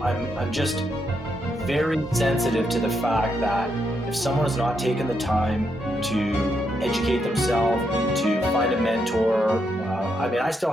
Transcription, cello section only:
\new Staff \with { instrumentName = "Cello section" } { \clef bass \time 6/8 \key bes \minor \tempo 4. = 115 << { r2. | r2. | r2. | r2. |
r2. | r4. des'4 ees'8 | \key des \mixolydian des'4 ces'8 bes4 aes8 | ges4 bes8 des'4 ees'8 |
des'4 ces'8 bes4 aes8 | ges4. des'4 ees'8 | } \\ { ges,8 ges,8 ges,8 ges,8 ges,8 ges,8 | f,8 f,8 f,8 f,8 f,8 f,8 | bes,4. bes,4. | bes,4. bes,4. |
c4. c4. | f,4. aes,4. | r2. | r2. |
r2. | r2. | } >> }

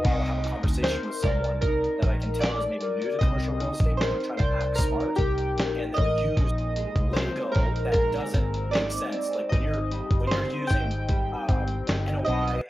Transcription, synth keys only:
\new Staff \with { instrumentName = "Synth keys" } { \time 4/4 \key c \minor \tempo 4 = 76 ees''4 c''8 bes'8 bes'4 d''4 | ees''4 c''8 c''8 bes'8 g'4 ees''8~ | ees''4 c''8 bes'8 bes'4 d''4 | ees''4 c''8 g''2 ees''8 | }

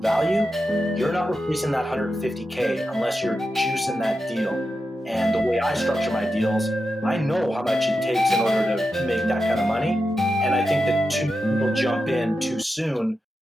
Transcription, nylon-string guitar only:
\new Staff \with { instrumentName = "Nylon-string guitar" } { \time 2/4 \key c \major \tempo 4 = 95 e,4 <gis b e'>4 | e,4 <gis b e'>4 | c4 <g c' e'>4 | c4 <g c' e'>4 |
f,4 <a c' f'>4 | a,4 <a c' e'>4 | c8 e'8 g8 e'8 | f,8 a8 c8 a8 |
g,8 d'8 d8 d'8 | a,8 c'8 e8 c'8 | }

